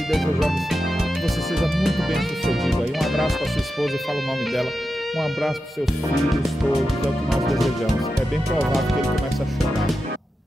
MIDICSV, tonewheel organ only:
0, 0, Header, 1, 2, 480
1, 0, Start_track
1, 0, Tempo, 574163
1, 1079, Time_signature, 4, 2, 24, 8
1, 8493, End_track
2, 0, Start_track
2, 0, Title_t, "Tonewheel organ"
2, 0, Program_c, 0, 16
2, 123, Note_on_c, 0, 67, 74
2, 125, Note_on_c, 0, 60, 68
2, 127, Note_on_c, 0, 53, 70
2, 127, Note_on_c, 0, 57, 66
2, 128, Note_on_c, 0, 63, 66
2, 415, Note_off_c, 0, 67, 0
2, 416, Note_off_c, 0, 60, 0
2, 417, Note_off_c, 0, 53, 0
2, 417, Note_off_c, 0, 57, 0
2, 417, Note_off_c, 0, 63, 0
2, 603, Note_on_c, 0, 53, 57
2, 606, Note_on_c, 0, 57, 57
2, 606, Note_on_c, 0, 60, 61
2, 607, Note_on_c, 0, 67, 67
2, 608, Note_on_c, 0, 63, 61
2, 896, Note_off_c, 0, 53, 0
2, 897, Note_off_c, 0, 57, 0
2, 897, Note_off_c, 0, 60, 0
2, 897, Note_off_c, 0, 67, 0
2, 898, Note_off_c, 0, 63, 0
2, 1083, Note_on_c, 0, 60, 55
2, 1083, Note_on_c, 0, 62, 52
2, 1084, Note_on_c, 0, 68, 65
2, 1085, Note_on_c, 0, 53, 60
2, 1087, Note_on_c, 0, 58, 57
2, 1376, Note_off_c, 0, 60, 0
2, 1376, Note_off_c, 0, 62, 0
2, 1377, Note_off_c, 0, 53, 0
2, 1377, Note_off_c, 0, 68, 0
2, 1378, Note_off_c, 0, 58, 0
2, 1557, Note_on_c, 0, 60, 52
2, 1558, Note_on_c, 0, 53, 65
2, 1558, Note_on_c, 0, 58, 48
2, 1560, Note_on_c, 0, 70, 57
2, 1562, Note_on_c, 0, 62, 53
2, 1854, Note_off_c, 0, 53, 0
2, 1854, Note_off_c, 0, 58, 0
2, 1854, Note_off_c, 0, 60, 0
2, 1855, Note_off_c, 0, 70, 0
2, 1856, Note_off_c, 0, 62, 0
2, 2038, Note_on_c, 0, 53, 72
2, 2038, Note_on_c, 0, 58, 61
2, 2038, Note_on_c, 0, 60, 59
2, 2039, Note_on_c, 0, 65, 73
2, 2040, Note_on_c, 0, 62, 61
2, 2334, Note_off_c, 0, 53, 0
2, 2335, Note_off_c, 0, 58, 0
2, 2335, Note_off_c, 0, 60, 0
2, 2335, Note_off_c, 0, 65, 0
2, 2336, Note_off_c, 0, 62, 0
2, 2519, Note_on_c, 0, 53, 66
2, 2519, Note_on_c, 0, 58, 61
2, 2521, Note_on_c, 0, 60, 60
2, 2521, Note_on_c, 0, 68, 78
2, 2523, Note_on_c, 0, 62, 58
2, 2816, Note_off_c, 0, 53, 0
2, 2816, Note_off_c, 0, 58, 0
2, 2817, Note_off_c, 0, 60, 0
2, 2817, Note_off_c, 0, 62, 0
2, 2817, Note_off_c, 0, 68, 0
2, 5043, Note_on_c, 0, 58, 80
2, 5044, Note_on_c, 0, 63, 84
2, 5046, Note_on_c, 0, 62, 78
2, 5047, Note_on_c, 0, 53, 89
2, 5047, Note_on_c, 0, 67, 97
2, 5336, Note_off_c, 0, 58, 0
2, 5336, Note_off_c, 0, 63, 0
2, 5338, Note_off_c, 0, 53, 0
2, 5338, Note_off_c, 0, 62, 0
2, 5338, Note_off_c, 0, 67, 0
2, 5528, Note_on_c, 0, 53, 61
2, 5530, Note_on_c, 0, 58, 65
2, 5531, Note_on_c, 0, 63, 58
2, 5531, Note_on_c, 0, 65, 81
2, 5532, Note_on_c, 0, 62, 64
2, 5636, Note_off_c, 0, 63, 0
2, 5646, Note_on_c, 0, 63, 80
2, 5766, Note_off_c, 0, 63, 0
2, 5771, Note_on_c, 0, 61, 67
2, 5877, Note_off_c, 0, 62, 0
2, 5881, Note_off_c, 0, 61, 0
2, 5887, Note_on_c, 0, 62, 70
2, 5889, Note_off_c, 0, 53, 0
2, 5890, Note_off_c, 0, 58, 0
2, 5890, Note_off_c, 0, 65, 0
2, 6006, Note_off_c, 0, 62, 0
2, 6014, Note_on_c, 0, 63, 63
2, 6107, Note_on_c, 0, 65, 73
2, 6110, Note_off_c, 0, 63, 0
2, 6116, Note_on_c, 0, 58, 65
2, 6117, Note_on_c, 0, 53, 73
2, 6118, Note_on_c, 0, 62, 71
2, 6120, Note_on_c, 0, 63, 71
2, 6235, Note_on_c, 0, 67, 79
2, 6236, Note_off_c, 0, 65, 0
2, 6353, Note_off_c, 0, 67, 0
2, 6354, Note_on_c, 0, 65, 78
2, 6413, Note_off_c, 0, 53, 0
2, 6413, Note_off_c, 0, 58, 0
2, 6414, Note_off_c, 0, 62, 0
2, 6415, Note_off_c, 0, 63, 0
2, 6590, Note_off_c, 0, 65, 0
2, 6598, Note_on_c, 0, 72, 89
2, 6600, Note_on_c, 0, 53, 75
2, 6600, Note_on_c, 0, 58, 69
2, 6601, Note_on_c, 0, 63, 76
2, 6601, Note_on_c, 0, 67, 89
2, 6602, Note_on_c, 0, 62, 70
2, 6721, Note_off_c, 0, 72, 0
2, 6734, Note_on_c, 0, 70, 78
2, 6840, Note_off_c, 0, 53, 0
2, 6841, Note_off_c, 0, 58, 0
2, 6841, Note_off_c, 0, 62, 0
2, 6841, Note_off_c, 0, 63, 0
2, 6841, Note_off_c, 0, 67, 0
2, 6841, Note_off_c, 0, 70, 0
2, 6854, Note_on_c, 0, 71, 66
2, 7072, Note_on_c, 0, 54, 54
2, 7073, Note_on_c, 0, 56, 66
2, 7073, Note_on_c, 0, 63, 59
2, 7074, Note_on_c, 0, 59, 66
2, 7074, Note_on_c, 0, 66, 71
2, 7663, Note_off_c, 0, 54, 0
2, 7663, Note_off_c, 0, 56, 0
2, 7664, Note_off_c, 0, 59, 0
2, 7664, Note_off_c, 0, 63, 0
2, 7664, Note_off_c, 0, 66, 0
2, 7771, Note_off_c, 0, 71, 0
2, 8031, Note_on_c, 0, 56, 82
2, 8032, Note_on_c, 0, 61, 80
2, 8033, Note_on_c, 0, 65, 95
2, 8036, Note_on_c, 0, 63, 77
2, 8037, Note_on_c, 0, 59, 73
2, 8253, Note_off_c, 0, 56, 0
2, 8254, Note_off_c, 0, 61, 0
2, 8254, Note_off_c, 0, 65, 0
2, 8256, Note_off_c, 0, 59, 0
2, 8256, Note_off_c, 0, 63, 0
2, 8394, Note_on_c, 0, 61, 71
2, 8394, Note_on_c, 0, 67, 79
2, 8395, Note_on_c, 0, 56, 73
2, 8396, Note_on_c, 0, 59, 62
2, 8399, Note_on_c, 0, 63, 63
2, 8493, Note_off_c, 0, 56, 0
2, 8493, Note_off_c, 0, 59, 0
2, 8493, Note_off_c, 0, 61, 0
2, 8493, Note_off_c, 0, 63, 0
2, 8493, Note_off_c, 0, 67, 0
2, 8493, End_track
0, 0, End_of_file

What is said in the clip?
e desejamos que você seja muito bem sucedido aí. Um abraço para sua esposa e fala o nome dela. Um abraço para seus filhos todos, é o que nós desejamos. É bem provável que ele comece a chorar